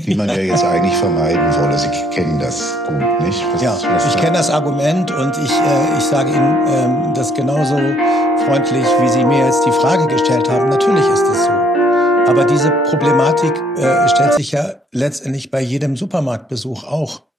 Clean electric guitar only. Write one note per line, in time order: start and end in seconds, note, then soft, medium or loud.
0.50 2.99 A#2 soft
0.50 1.35 F4 soft
0.91 3.41 F3 soft
1.33 2.59 A#3 soft
1.33 2.96 D4 soft
1.33 3.01 F4 soft
2.60 3.83 A#3 soft
3.00 5.49 A#2 soft
3.00 3.84 F4 soft
3.42 5.48 F3 soft
3.83 5.07 A#3 soft
3.83 5.44 D4 soft
3.83 5.49 F4 soft
5.08 5.90 A#3 soft
5.49 7.97 D#3 medium
5.49 6.33 F4 soft
5.90 8.40 A#3 soft
6.33 7.56 D#4 soft
6.33 7.98 F4 soft
7.56 7.77 C4 soft
7.77 7.98 D#4 soft
7.98 10.49 D#3 soft
7.98 8.82 F4 soft
8.40 10.44 A#3 soft
8.82 10.07 D#4 soft
8.82 13.01 F4 soft
10.08 10.44 D#4 soft
10.49 12.99 A#2 medium
10.91 13.41 F3 soft
11.33 12.17 A#3 soft
11.75 12.58 D4 soft
12.17 13.83 A#3 soft
12.60 12.96 D4 soft
13.00 14.37 A#2 soft
13.42 14.37 F3 soft
13.83 14.37 A#3 soft
14.25 14.37 D4 soft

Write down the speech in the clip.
die man ja jetzt eigentlich vermeiden wolle. Sie kennen das gut, nicht? Was, ja, was ich kenne das Argument und ich, äh, ich sage Ihnen ähm, das genauso freundlich, wie Sie mir jetzt die Frage gestellt haben. Natürlich ist es so. Aber diese Problematik äh, stellt sich ja letztendlich bei jedem Supermarktbesuch auch.